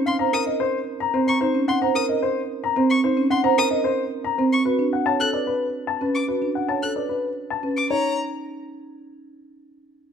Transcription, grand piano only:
0, 0, Header, 1, 2, 480
1, 0, Start_track
1, 0, Tempo, 540541
1, 1256, Time_signature, 3, 2, 24, 8
1, 8989, End_track
2, 0, Start_track
2, 0, Title_t, "Grand piano"
2, 0, Program_c, 0, 0
2, 52, Note_on_c, 0, 77, 61
2, 170, Note_on_c, 0, 82, 76
2, 210, Note_off_c, 0, 77, 0
2, 292, Note_on_c, 0, 70, 55
2, 330, Note_off_c, 0, 82, 0
2, 411, Note_on_c, 0, 75, 52
2, 450, Note_off_c, 0, 70, 0
2, 532, Note_on_c, 0, 72, 77
2, 570, Note_off_c, 0, 75, 0
2, 691, Note_off_c, 0, 72, 0
2, 891, Note_on_c, 0, 82, 76
2, 1011, Note_on_c, 0, 72, 67
2, 1050, Note_off_c, 0, 82, 0
2, 1129, Note_on_c, 0, 82, 55
2, 1170, Note_off_c, 0, 72, 0
2, 1251, Note_on_c, 0, 72, 72
2, 1289, Note_off_c, 0, 82, 0
2, 1410, Note_off_c, 0, 72, 0
2, 1492, Note_on_c, 0, 78, 64
2, 1614, Note_on_c, 0, 82, 74
2, 1650, Note_off_c, 0, 78, 0
2, 1732, Note_on_c, 0, 70, 57
2, 1771, Note_off_c, 0, 82, 0
2, 1856, Note_on_c, 0, 75, 56
2, 1890, Note_off_c, 0, 70, 0
2, 1976, Note_on_c, 0, 72, 77
2, 2012, Note_off_c, 0, 75, 0
2, 2132, Note_off_c, 0, 72, 0
2, 2341, Note_on_c, 0, 82, 77
2, 2459, Note_on_c, 0, 72, 64
2, 2494, Note_off_c, 0, 82, 0
2, 2613, Note_off_c, 0, 72, 0
2, 2699, Note_on_c, 0, 72, 72
2, 2853, Note_off_c, 0, 72, 0
2, 2934, Note_on_c, 0, 78, 65
2, 3053, Note_on_c, 0, 82, 87
2, 3091, Note_off_c, 0, 78, 0
2, 3177, Note_on_c, 0, 70, 52
2, 3211, Note_off_c, 0, 82, 0
2, 3292, Note_on_c, 0, 75, 63
2, 3332, Note_off_c, 0, 70, 0
2, 3412, Note_on_c, 0, 72, 73
2, 3450, Note_off_c, 0, 75, 0
2, 3570, Note_off_c, 0, 72, 0
2, 3769, Note_on_c, 0, 82, 74
2, 3889, Note_on_c, 0, 72, 58
2, 3929, Note_off_c, 0, 82, 0
2, 4049, Note_off_c, 0, 72, 0
2, 4132, Note_on_c, 0, 71, 72
2, 4290, Note_off_c, 0, 71, 0
2, 4376, Note_on_c, 0, 78, 57
2, 4492, Note_on_c, 0, 81, 78
2, 4532, Note_off_c, 0, 78, 0
2, 4614, Note_on_c, 0, 69, 56
2, 4650, Note_off_c, 0, 81, 0
2, 4737, Note_on_c, 0, 74, 50
2, 4771, Note_off_c, 0, 69, 0
2, 4856, Note_on_c, 0, 71, 65
2, 4892, Note_off_c, 0, 74, 0
2, 5012, Note_off_c, 0, 71, 0
2, 5215, Note_on_c, 0, 81, 67
2, 5342, Note_on_c, 0, 71, 59
2, 5371, Note_off_c, 0, 81, 0
2, 5494, Note_off_c, 0, 71, 0
2, 5579, Note_on_c, 0, 71, 57
2, 5733, Note_off_c, 0, 71, 0
2, 5818, Note_on_c, 0, 78, 52
2, 5937, Note_on_c, 0, 81, 61
2, 5972, Note_off_c, 0, 78, 0
2, 6057, Note_on_c, 0, 69, 49
2, 6092, Note_off_c, 0, 81, 0
2, 6179, Note_on_c, 0, 74, 48
2, 6212, Note_off_c, 0, 69, 0
2, 6297, Note_on_c, 0, 71, 58
2, 6333, Note_off_c, 0, 74, 0
2, 6452, Note_off_c, 0, 71, 0
2, 6664, Note_on_c, 0, 81, 59
2, 6782, Note_on_c, 0, 71, 43
2, 6815, Note_off_c, 0, 81, 0
2, 6934, Note_off_c, 0, 71, 0
2, 7020, Note_on_c, 0, 73, 64
2, 7241, Note_off_c, 0, 73, 0
2, 8989, End_track
0, 0, End_of_file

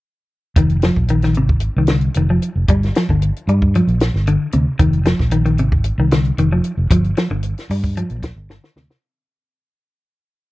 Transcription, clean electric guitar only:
0, 0, Header, 1, 2, 480
1, 0, Start_track
1, 0, Tempo, 528634
1, 512, Time_signature, 4, 2, 24, 8
1, 9547, End_track
2, 0, Start_track
2, 0, Title_t, "Clean electric guitar"
2, 0, Program_c, 0, 27
2, 521, Note_on_c, 0, 51, 81
2, 687, Note_off_c, 0, 51, 0
2, 769, Note_on_c, 0, 53, 65
2, 933, Note_off_c, 0, 53, 0
2, 1002, Note_on_c, 0, 51, 69
2, 1087, Note_off_c, 0, 51, 0
2, 1128, Note_on_c, 0, 51, 66
2, 1206, Note_off_c, 0, 51, 0
2, 1247, Note_on_c, 0, 48, 62
2, 1412, Note_off_c, 0, 48, 0
2, 1619, Note_on_c, 0, 51, 68
2, 1694, Note_off_c, 0, 51, 0
2, 1729, Note_on_c, 0, 50, 67
2, 1894, Note_off_c, 0, 50, 0
2, 1972, Note_on_c, 0, 51, 69
2, 2055, Note_off_c, 0, 51, 0
2, 2090, Note_on_c, 0, 53, 63
2, 2256, Note_off_c, 0, 53, 0
2, 2450, Note_on_c, 0, 55, 79
2, 2615, Note_off_c, 0, 55, 0
2, 2699, Note_on_c, 0, 53, 69
2, 2780, Note_off_c, 0, 53, 0
2, 2817, Note_on_c, 0, 50, 64
2, 2981, Note_off_c, 0, 50, 0
2, 3171, Note_on_c, 0, 55, 65
2, 3336, Note_off_c, 0, 55, 0
2, 3412, Note_on_c, 0, 53, 77
2, 3576, Note_off_c, 0, 53, 0
2, 3884, Note_on_c, 0, 50, 72
2, 4051, Note_off_c, 0, 50, 0
2, 4117, Note_on_c, 0, 48, 70
2, 4286, Note_off_c, 0, 48, 0
2, 4353, Note_on_c, 0, 51, 89
2, 4523, Note_off_c, 0, 51, 0
2, 4591, Note_on_c, 0, 53, 66
2, 4762, Note_off_c, 0, 53, 0
2, 4831, Note_on_c, 0, 51, 78
2, 4921, Note_off_c, 0, 51, 0
2, 4954, Note_on_c, 0, 51, 70
2, 5038, Note_off_c, 0, 51, 0
2, 5079, Note_on_c, 0, 48, 68
2, 5247, Note_off_c, 0, 48, 0
2, 5445, Note_on_c, 0, 51, 70
2, 5524, Note_off_c, 0, 51, 0
2, 5559, Note_on_c, 0, 50, 77
2, 5726, Note_off_c, 0, 50, 0
2, 5802, Note_on_c, 0, 51, 74
2, 5888, Note_off_c, 0, 51, 0
2, 5925, Note_on_c, 0, 53, 65
2, 6091, Note_off_c, 0, 53, 0
2, 6280, Note_on_c, 0, 53, 86
2, 6446, Note_off_c, 0, 53, 0
2, 6515, Note_on_c, 0, 53, 71
2, 6603, Note_off_c, 0, 53, 0
2, 6638, Note_on_c, 0, 50, 69
2, 6807, Note_off_c, 0, 50, 0
2, 7000, Note_on_c, 0, 55, 69
2, 7166, Note_off_c, 0, 55, 0
2, 7240, Note_on_c, 0, 53, 81
2, 7405, Note_off_c, 0, 53, 0
2, 7727, Note_on_c, 0, 50, 80
2, 7889, Note_off_c, 0, 50, 0
2, 7969, Note_on_c, 0, 48, 72
2, 8131, Note_off_c, 0, 48, 0
2, 9547, End_track
0, 0, End_of_file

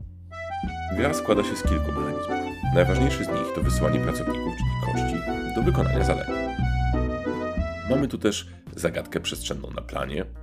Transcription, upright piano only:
0, 0, Header, 1, 2, 480
1, 0, Start_track
1, 0, Tempo, 330579
1, 935, Time_signature, 3, 2, 24, 8
1, 11641, End_track
2, 0, Start_track
2, 0, Title_t, "Upright piano"
2, 0, Program_c, 0, 0
2, 1399, Note_on_c, 0, 59, 47
2, 1402, Note_on_c, 0, 62, 46
2, 1411, Note_on_c, 0, 64, 51
2, 1422, Note_on_c, 0, 67, 52
2, 1658, Note_off_c, 0, 59, 0
2, 1660, Note_off_c, 0, 62, 0
2, 1664, Note_off_c, 0, 64, 0
2, 1670, Note_off_c, 0, 67, 0
2, 1860, Note_on_c, 0, 59, 46
2, 1866, Note_on_c, 0, 62, 51
2, 1870, Note_on_c, 0, 64, 44
2, 1878, Note_on_c, 0, 67, 55
2, 2130, Note_off_c, 0, 59, 0
2, 2134, Note_off_c, 0, 62, 0
2, 2136, Note_off_c, 0, 64, 0
2, 2140, Note_off_c, 0, 67, 0
2, 2839, Note_on_c, 0, 60, 54
2, 2842, Note_on_c, 0, 62, 49
2, 2845, Note_on_c, 0, 66, 49
2, 2859, Note_on_c, 0, 69, 64
2, 3098, Note_off_c, 0, 60, 0
2, 3099, Note_off_c, 0, 62, 0
2, 3101, Note_off_c, 0, 66, 0
2, 3108, Note_off_c, 0, 69, 0
2, 3315, Note_on_c, 0, 62, 55
2, 3316, Note_on_c, 0, 60, 61
2, 3317, Note_on_c, 0, 66, 44
2, 3330, Note_on_c, 0, 69, 63
2, 3574, Note_off_c, 0, 62, 0
2, 3575, Note_off_c, 0, 60, 0
2, 3575, Note_off_c, 0, 66, 0
2, 3582, Note_off_c, 0, 69, 0
2, 4270, Note_on_c, 0, 60, 58
2, 4286, Note_on_c, 0, 67, 51
2, 4290, Note_on_c, 0, 64, 54
2, 4298, Note_on_c, 0, 71, 69
2, 4528, Note_off_c, 0, 60, 0
2, 4536, Note_off_c, 0, 67, 0
2, 4539, Note_off_c, 0, 64, 0
2, 4543, Note_off_c, 0, 71, 0
2, 4745, Note_on_c, 0, 60, 47
2, 4751, Note_on_c, 0, 64, 51
2, 4762, Note_on_c, 0, 67, 49
2, 4769, Note_on_c, 0, 71, 54
2, 5004, Note_off_c, 0, 60, 0
2, 5007, Note_off_c, 0, 64, 0
2, 5013, Note_off_c, 0, 67, 0
2, 5016, Note_off_c, 0, 71, 0
2, 5710, Note_on_c, 0, 59, 61
2, 5713, Note_on_c, 0, 63, 50
2, 5733, Note_on_c, 0, 66, 50
2, 5737, Note_on_c, 0, 71, 59
2, 5968, Note_off_c, 0, 59, 0
2, 5970, Note_off_c, 0, 63, 0
2, 5980, Note_off_c, 0, 66, 0
2, 5982, Note_off_c, 0, 71, 0
2, 6190, Note_on_c, 0, 59, 55
2, 6197, Note_on_c, 0, 63, 47
2, 6205, Note_on_c, 0, 66, 44
2, 6217, Note_on_c, 0, 71, 53
2, 6452, Note_off_c, 0, 59, 0
2, 6456, Note_off_c, 0, 63, 0
2, 6459, Note_off_c, 0, 66, 0
2, 6465, Note_off_c, 0, 71, 0
2, 7159, Note_on_c, 0, 59, 43
2, 7175, Note_on_c, 0, 64, 53
2, 7181, Note_on_c, 0, 66, 43
2, 7187, Note_on_c, 0, 69, 56
2, 7420, Note_off_c, 0, 59, 0
2, 7429, Note_off_c, 0, 64, 0
2, 7432, Note_off_c, 0, 66, 0
2, 7435, Note_off_c, 0, 69, 0
2, 7645, Note_on_c, 0, 59, 46
2, 7651, Note_on_c, 0, 64, 44
2, 7652, Note_on_c, 0, 66, 47
2, 7664, Note_on_c, 0, 69, 52
2, 7904, Note_off_c, 0, 59, 0
2, 7906, Note_off_c, 0, 64, 0
2, 7907, Note_off_c, 0, 66, 0
2, 7913, Note_off_c, 0, 69, 0
2, 8623, Note_on_c, 0, 60, 53
2, 8631, Note_on_c, 0, 64, 53
2, 8633, Note_on_c, 0, 67, 57
2, 8645, Note_on_c, 0, 71, 60
2, 8871, Note_off_c, 0, 60, 0
2, 8875, Note_off_c, 0, 64, 0
2, 8876, Note_off_c, 0, 67, 0
2, 8882, Note_off_c, 0, 71, 0
2, 9110, Note_on_c, 0, 60, 54
2, 9116, Note_on_c, 0, 64, 45
2, 9127, Note_on_c, 0, 67, 52
2, 9134, Note_on_c, 0, 71, 57
2, 9353, Note_off_c, 0, 60, 0
2, 9356, Note_off_c, 0, 64, 0
2, 9361, Note_off_c, 0, 67, 0
2, 9365, Note_off_c, 0, 71, 0
2, 10062, Note_on_c, 0, 59, 61
2, 10066, Note_on_c, 0, 63, 50
2, 10068, Note_on_c, 0, 66, 50
2, 10072, Note_on_c, 0, 69, 66
2, 10305, Note_off_c, 0, 59, 0
2, 10307, Note_off_c, 0, 63, 0
2, 10308, Note_off_c, 0, 66, 0
2, 10310, Note_off_c, 0, 69, 0
2, 10531, Note_on_c, 0, 59, 43
2, 10543, Note_on_c, 0, 63, 48
2, 10552, Note_on_c, 0, 66, 46
2, 10553, Note_on_c, 0, 69, 59
2, 10778, Note_off_c, 0, 59, 0
2, 10784, Note_off_c, 0, 63, 0
2, 10789, Note_off_c, 0, 66, 0
2, 10789, Note_off_c, 0, 69, 0
2, 11473, Note_on_c, 0, 59, 52
2, 11481, Note_on_c, 0, 62, 44
2, 11488, Note_on_c, 0, 64, 44
2, 11500, Note_on_c, 0, 67, 54
2, 11641, Note_off_c, 0, 59, 0
2, 11641, Note_off_c, 0, 62, 0
2, 11641, Note_off_c, 0, 64, 0
2, 11641, Note_off_c, 0, 67, 0
2, 11641, End_track
0, 0, End_of_file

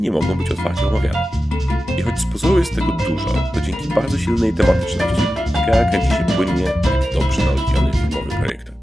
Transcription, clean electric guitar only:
0, 0, Header, 1, 3, 480
1, 0, Start_track
1, 0, Key_signature, -1, "major"
1, 0, Tempo, 367872
1, 292, Time_signature, 12, 3, 24, 8
1, 11086, End_track
2, 0, Start_track
2, 0, Title_t, "Clean electric guitar"
2, 0, Program_c, 0, 27
2, 289, Note_on_c, 0, 65, 70
2, 425, Note_off_c, 0, 65, 0
2, 524, Note_on_c, 0, 69, 58
2, 661, Note_off_c, 0, 69, 0
2, 762, Note_on_c, 0, 65, 56
2, 900, Note_off_c, 0, 65, 0
2, 1004, Note_on_c, 0, 74, 69
2, 1142, Note_off_c, 0, 74, 0
2, 1242, Note_on_c, 0, 65, 61
2, 1380, Note_off_c, 0, 65, 0
2, 1490, Note_on_c, 0, 77, 69
2, 1626, Note_off_c, 0, 77, 0
2, 1983, Note_on_c, 0, 69, 54
2, 2116, Note_off_c, 0, 69, 0
2, 2214, Note_on_c, 0, 65, 69
2, 2349, Note_off_c, 0, 65, 0
2, 2458, Note_on_c, 0, 72, 75
2, 2592, Note_off_c, 0, 72, 0
2, 2694, Note_on_c, 0, 65, 54
2, 2829, Note_off_c, 0, 65, 0
2, 3175, Note_on_c, 0, 64, 73
2, 3310, Note_off_c, 0, 64, 0
2, 3423, Note_on_c, 0, 70, 66
2, 3556, Note_off_c, 0, 70, 0
2, 3666, Note_on_c, 0, 64, 67
2, 3798, Note_off_c, 0, 64, 0
2, 3909, Note_on_c, 0, 72, 87
2, 4040, Note_off_c, 0, 72, 0
2, 4147, Note_on_c, 0, 64, 65
2, 4279, Note_off_c, 0, 64, 0
2, 4386, Note_on_c, 0, 76, 73
2, 4518, Note_off_c, 0, 76, 0
2, 4622, Note_on_c, 0, 65, 58
2, 4755, Note_off_c, 0, 65, 0
2, 4865, Note_on_c, 0, 70, 62
2, 4997, Note_off_c, 0, 70, 0
2, 5103, Note_on_c, 0, 65, 62
2, 5236, Note_off_c, 0, 65, 0
2, 6047, Note_on_c, 0, 65, 69
2, 6184, Note_off_c, 0, 65, 0
2, 6297, Note_on_c, 0, 69, 64
2, 6432, Note_off_c, 0, 69, 0
2, 6539, Note_on_c, 0, 65, 69
2, 6673, Note_off_c, 0, 65, 0
2, 6769, Note_on_c, 0, 74, 80
2, 6906, Note_off_c, 0, 74, 0
2, 7009, Note_on_c, 0, 65, 71
2, 7145, Note_off_c, 0, 65, 0
2, 7249, Note_on_c, 0, 77, 71
2, 7386, Note_off_c, 0, 77, 0
2, 7498, Note_on_c, 0, 65, 66
2, 7632, Note_off_c, 0, 65, 0
2, 7740, Note_on_c, 0, 69, 68
2, 7873, Note_off_c, 0, 69, 0
2, 7978, Note_on_c, 0, 65, 59
2, 8112, Note_off_c, 0, 65, 0
2, 8228, Note_on_c, 0, 74, 77
2, 8359, Note_off_c, 0, 74, 0
2, 8454, Note_on_c, 0, 65, 63
2, 8589, Note_off_c, 0, 65, 0
2, 8935, Note_on_c, 0, 64, 86
2, 9069, Note_off_c, 0, 64, 0
2, 9178, Note_on_c, 0, 70, 59
2, 9311, Note_off_c, 0, 70, 0
2, 9410, Note_on_c, 0, 64, 62
2, 9545, Note_off_c, 0, 64, 0
2, 9640, Note_on_c, 0, 72, 73
2, 9778, Note_off_c, 0, 72, 0
2, 9886, Note_on_c, 0, 64, 73
2, 10023, Note_off_c, 0, 64, 0
2, 10117, Note_on_c, 0, 76, 69
2, 10256, Note_off_c, 0, 76, 0
2, 10373, Note_on_c, 0, 65, 71
2, 10508, Note_off_c, 0, 65, 0
2, 10598, Note_on_c, 0, 70, 61
2, 10737, Note_off_c, 0, 70, 0
2, 10835, Note_on_c, 0, 65, 68
2, 10974, Note_off_c, 0, 65, 0
2, 11086, End_track
3, 0, Start_track
3, 0, Title_t, "Muted clean electric guitar strokes"
3, 1729, Note_on_c, 9, 29, 61
3, 1859, Note_off_c, 9, 29, 0
3, 11086, End_track
0, 0, End_of_file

